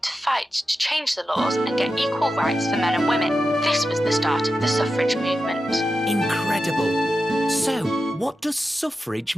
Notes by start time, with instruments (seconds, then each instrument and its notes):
1.35 steel-string acoustic guitar A2 A3 B3 C#4 E4, string section A2 E3, accordion A4
1.68 accordion B4
1.89 steel-string acoustic guitar A3 B3 C#4 E4, accordion C#5
2.21 accordion E5
2.43 steel-string acoustic guitar A3 B3 C#4 E4, accordion G5
2.73 steel-string acoustic guitar A3 B3 C#4 E4, accordion F#5
2.97 steel-string acoustic guitar D3 A3 D4 E4 F#4, accordion E5
3.28 accordion D5
3.51 steel-string acoustic guitar A3 D4 E4 F#4, accordion D5
3.83 accordion B4
4.05 steel-string acoustic guitar A3 D4 E4 F#4, accordion A4
4.60 steel-string acoustic guitar A2 A3 B3 C#4 E4, accordion A4
4.90 accordion B4
5.14 steel-string acoustic guitar A3 B3 C#4 E4, accordion C#5
5.44 accordion E5
5.68 steel-string acoustic guitar A3 B3 C#4 E4, accordion G5
6.21 steel-string acoustic guitar A2 E3 A3 C#4 E4 A4, accordion A5
6.76 steel-string acoustic guitar A3 C#4 E4 A4
7.05 steel-string acoustic guitar A3 C#4 E4 A4
7.30 steel-string acoustic guitar A3 C#4 E4 A4
7.59 steel-string acoustic guitar A3 C#4 E4 A4
7.84 steel-string acoustic guitar A2 A3 C#4 E4 A4, accordion C#6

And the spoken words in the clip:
to fight to change the laws and get equal rights for men and women. This was the start of the suffrage movement. Incredible. So, what does suffrage